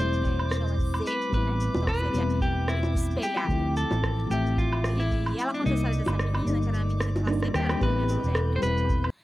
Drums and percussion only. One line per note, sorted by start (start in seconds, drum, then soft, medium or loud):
0.13 cabasa soft
0.24 kick loud
0.24 cabasa soft
0.39 low woodblock medium
0.51 cross-stick medium
0.51 cabasa medium
0.67 cabasa soft
0.79 kick medium
0.79 cabasa soft
0.94 cabasa soft
0.94 low woodblock medium
1.06 cabasa medium
1.21 cabasa soft
1.33 kick loud
1.33 cabasa soft
1.60 cabasa medium
1.74 high bongo medium
1.74 cabasa soft
1.87 kick medium
1.87 cross-stick medium
1.87 cabasa soft
2.01 high bongo soft
2.14 cabasa medium
2.30 cabasa soft
2.41 kick loud
2.41 cabasa soft
2.68 cross-stick medium
2.68 cabasa medium
2.83 high bongo medium
2.83 cabasa soft
2.95 kick medium
2.95 cabasa soft
3.11 cabasa soft
3.23 cabasa medium
3.36 high bongo soft
3.36 cabasa soft
3.36 low woodblock medium
3.49 kick medium
3.49 cabasa soft
3.77 cabasa medium
3.91 high bongo medium
3.91 cabasa soft
4.03 kick medium
4.03 cross-stick medium
4.03 cabasa soft
4.31 cabasa medium
4.46 cabasa soft
4.57 kick loud
4.57 cabasa soft
4.72 low woodblock medium
4.84 cross-stick medium
4.84 cabasa medium
5.00 cabasa soft
5.11 kick medium
5.11 cabasa soft
5.26 cabasa soft
5.26 low woodblock medium
5.39 cabasa medium
5.54 cabasa soft
5.66 cabasa soft
5.93 cabasa medium
6.07 high bongo medium
6.07 cabasa soft
6.07 low woodblock medium
6.20 cross-stick medium
6.20 cabasa soft
6.34 high bongo soft
6.34 low woodblock medium
6.47 cabasa medium
6.62 cabasa soft
6.74 cabasa soft
6.89 cabasa soft
7.00 cross-stick medium
7.00 cabasa medium
7.16 high bongo medium
7.16 cabasa soft
7.27 cross-stick medium
7.27 cabasa soft
7.43 cross-stick medium
7.43 cabasa soft
7.54 cross-stick medium
7.54 cabasa medium
7.69 cross-stick medium
7.69 high bongo soft
7.69 cabasa soft
7.69 low woodblock medium
7.81 kick loud
7.81 cabasa soft
8.09 cabasa medium
8.24 cabasa soft
8.35 cross-stick medium
8.35 cabasa soft
8.62 cabasa medium
8.77 cabasa soft
8.89 kick loud
8.89 cabasa soft
9.04 low woodblock medium